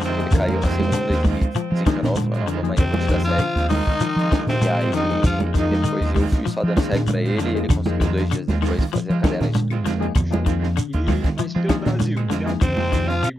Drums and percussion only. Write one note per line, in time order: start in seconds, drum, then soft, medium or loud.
0.01 snare soft
0.01 closed hi-hat medium
0.01 shekere soft
0.20 closed hi-hat soft
0.31 kick loud
0.31 snare soft
0.31 closed hi-hat medium
0.31 low conga medium
0.31 shekere loud
0.48 closed hi-hat soft
0.48 high conga loud
0.62 kick medium
0.62 snare soft
0.62 closed hi-hat medium
0.62 shekere soft
0.80 snare soft
0.80 high conga medium
0.92 closed hi-hat medium
0.92 shekere loud
1.12 snare soft
1.12 closed hi-hat soft
1.24 kick medium
1.24 open hi-hat medium
1.24 high conga medium
1.24 shekere soft
1.42 kick medium
1.42 closed hi-hat soft
1.55 closed hi-hat medium
1.55 shekere loud
1.86 kick medium
1.86 snare medium
1.86 closed hi-hat medium
1.86 high conga loud
1.86 shekere soft
2.03 snare medium
2.03 closed hi-hat soft
2.03 low conga medium
2.15 closed hi-hat medium
2.15 high conga medium
2.15 shekere medium
2.34 closed hi-hat soft
2.47 closed hi-hat medium
2.47 shekere soft
2.65 closed hi-hat soft
2.77 kick loud
2.77 closed hi-hat medium
2.77 low conga medium
2.77 shekere loud
2.94 high conga loud
3.07 kick medium
3.07 snare soft
3.07 closed hi-hat medium
3.07 shekere soft
3.26 snare soft
3.26 closed hi-hat soft
3.38 closed hi-hat medium
3.38 shekere loud
3.57 snare soft
3.57 closed hi-hat soft
3.69 open hi-hat medium
3.69 high conga medium
3.69 shekere soft
3.87 kick medium
3.87 low conga medium
4.00 closed hi-hat medium
4.00 shekere loud
4.19 closed hi-hat soft
4.32 kick medium
4.32 snare medium
4.32 closed hi-hat medium
4.32 high conga medium
4.32 shekere soft
4.47 snare medium
4.47 closed hi-hat soft
4.47 low conga medium
4.62 closed hi-hat medium
4.62 high conga medium
4.62 shekere medium
4.81 closed hi-hat soft
4.92 snare soft
4.92 closed hi-hat medium
4.92 shekere soft
5.10 closed hi-hat soft
5.23 kick loud
5.23 closed hi-hat medium
5.23 low conga medium
5.23 shekere loud
5.40 closed hi-hat soft
5.40 high conga loud
5.55 kick medium
5.55 snare soft
5.55 closed hi-hat medium
5.55 shekere soft
5.71 snare soft
5.71 high conga medium
5.84 closed hi-hat medium
5.84 shekere medium
6.02 closed hi-hat soft
6.15 kick medium
6.15 open hi-hat medium
6.15 high conga medium
6.15 shekere soft
6.32 kick medium
6.32 snare soft
6.32 closed hi-hat soft
6.47 closed hi-hat medium
6.47 shekere medium
6.77 kick medium
6.77 snare medium
6.77 closed hi-hat medium
6.77 high conga loud
6.77 shekere soft
6.93 snare medium
6.93 closed hi-hat soft
6.93 low conga medium
7.07 closed hi-hat medium
7.07 high conga medium
7.07 shekere medium
7.26 closed hi-hat soft
7.39 closed hi-hat medium
7.39 shekere soft
7.57 closed hi-hat soft
7.69 kick loud
7.69 snare soft
7.69 closed hi-hat medium
7.69 low conga medium
7.69 claves medium
7.69 shekere loud
7.86 high conga loud
8.01 kick medium
8.01 snare soft
8.01 closed hi-hat medium
8.01 shekere soft
8.17 snare soft
8.17 closed hi-hat soft
8.31 closed hi-hat medium
8.31 claves medium
8.31 shekere loud
8.48 snare soft
8.48 closed hi-hat soft
8.48 high conga medium
8.63 open hi-hat medium
8.63 high conga medium
8.63 claves medium
8.63 shekere soft
8.79 kick medium
8.79 low conga medium
8.93 closed hi-hat medium
8.93 shekere medium
9.10 closed hi-hat soft
9.24 kick medium
9.24 snare medium
9.24 closed hi-hat medium
9.24 high conga loud
9.24 claves medium
9.24 shekere soft
9.40 snare medium
9.40 closed hi-hat soft
9.40 low conga medium
9.54 closed hi-hat medium
9.54 high conga medium
9.54 shekere loud
9.70 closed hi-hat soft
9.70 claves medium
9.86 snare soft
9.86 closed hi-hat medium
9.86 high conga medium
9.86 shekere soft
10.02 closed hi-hat soft
10.15 kick loud
10.15 closed hi-hat medium
10.15 low conga medium
10.15 claves medium
10.15 shekere medium
10.32 closed hi-hat soft
10.32 high conga loud
10.46 kick medium
10.46 closed hi-hat medium
10.46 shekere soft
10.63 snare soft
10.77 closed hi-hat medium
10.77 claves medium
10.77 shekere loud
10.93 closed hi-hat soft
11.07 kick medium
11.07 open hi-hat medium
11.07 high conga medium
11.07 claves medium
11.07 shekere soft
11.24 kick medium
11.24 snare soft
11.24 closed hi-hat soft
11.24 low conga medium
11.38 closed hi-hat medium
11.38 shekere medium
11.69 kick medium
11.69 snare medium
11.69 closed hi-hat medium
11.69 high conga loud
11.69 claves medium
11.69 shekere soft
11.85 snare medium
11.85 closed hi-hat soft
11.85 low conga loud
11.99 closed hi-hat medium
11.99 high conga medium
11.99 shekere loud
12.16 closed hi-hat soft
12.16 claves medium
12.31 snare soft
12.31 closed hi-hat medium
12.31 high conga medium
12.31 shekere soft
12.47 snare soft
12.47 closed hi-hat soft
12.61 kick loud
12.61 closed hi-hat medium
12.61 low conga medium
12.61 claves medium
12.61 shekere loud
12.77 high conga medium
12.93 kick medium
12.93 snare soft
12.93 closed hi-hat medium
12.93 shekere soft
13.10 snare soft
13.10 closed hi-hat soft
13.23 closed hi-hat medium
13.23 claves medium
13.23 shekere loud